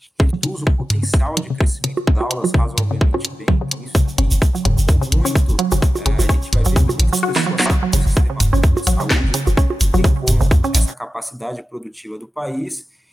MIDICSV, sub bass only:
0, 0, Header, 1, 2, 480
1, 0, Start_track
1, 0, Key_signature, 3, "minor"
1, 0, Tempo, 468750
1, 205, Time_signature, 4, 2, 24, 8
1, 11211, End_track
2, 0, Start_track
2, 0, Title_t, "Sub bass"
2, 0, Program_c, 0, 38
2, 4285, Note_on_c, 0, 30, 90
2, 4388, Note_off_c, 0, 30, 0
2, 4419, Note_on_c, 0, 30, 84
2, 4501, Note_off_c, 0, 30, 0
2, 4763, Note_on_c, 0, 28, 99
2, 4868, Note_off_c, 0, 28, 0
2, 4898, Note_on_c, 0, 30, 84
2, 5004, Note_on_c, 0, 42, 85
2, 5019, Note_off_c, 0, 30, 0
2, 5108, Note_off_c, 0, 42, 0
2, 5244, Note_on_c, 0, 33, 82
2, 5348, Note_off_c, 0, 33, 0
2, 5618, Note_on_c, 0, 30, 92
2, 5700, Note_off_c, 0, 30, 0
2, 5858, Note_on_c, 0, 30, 84
2, 5940, Note_off_c, 0, 30, 0
2, 6204, Note_on_c, 0, 30, 90
2, 6308, Note_off_c, 0, 30, 0
2, 6337, Note_on_c, 0, 30, 81
2, 6420, Note_off_c, 0, 30, 0
2, 6684, Note_on_c, 0, 28, 100
2, 6788, Note_off_c, 0, 28, 0
2, 6818, Note_on_c, 0, 30, 86
2, 6923, Note_on_c, 0, 42, 85
2, 6938, Note_off_c, 0, 30, 0
2, 7028, Note_off_c, 0, 42, 0
2, 7162, Note_on_c, 0, 33, 89
2, 7267, Note_off_c, 0, 33, 0
2, 8123, Note_on_c, 0, 30, 96
2, 8228, Note_off_c, 0, 30, 0
2, 8256, Note_on_c, 0, 30, 80
2, 8339, Note_off_c, 0, 30, 0
2, 8603, Note_on_c, 0, 28, 97
2, 8708, Note_off_c, 0, 28, 0
2, 8737, Note_on_c, 0, 30, 87
2, 8843, Note_on_c, 0, 42, 85
2, 8859, Note_off_c, 0, 30, 0
2, 8948, Note_off_c, 0, 42, 0
2, 9083, Note_on_c, 0, 33, 86
2, 9188, Note_off_c, 0, 33, 0
2, 9457, Note_on_c, 0, 30, 91
2, 9540, Note_off_c, 0, 30, 0
2, 9697, Note_on_c, 0, 30, 85
2, 9780, Note_off_c, 0, 30, 0
2, 10044, Note_on_c, 0, 30, 96
2, 10148, Note_off_c, 0, 30, 0
2, 10178, Note_on_c, 0, 30, 85
2, 10260, Note_off_c, 0, 30, 0
2, 10524, Note_on_c, 0, 28, 102
2, 10628, Note_off_c, 0, 28, 0
2, 10658, Note_on_c, 0, 30, 83
2, 10764, Note_on_c, 0, 42, 85
2, 10779, Note_off_c, 0, 30, 0
2, 10868, Note_off_c, 0, 42, 0
2, 11004, Note_on_c, 0, 33, 86
2, 11108, Note_off_c, 0, 33, 0
2, 11211, End_track
0, 0, End_of_file